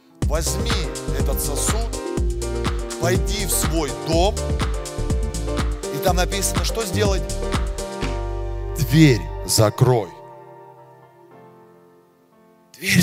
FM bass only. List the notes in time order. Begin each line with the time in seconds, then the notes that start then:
0.22 C2
1.08 G1
1.32 C2
1.44 G1
2.17 A#1
3.03 A#2
3.28 A#1
3.39 F1
4.12 D2
4.98 D1
5.23 D2
5.34 A1
6.08 G1
6.94 G2
7.18 G1
7.29 D1
8.03 G1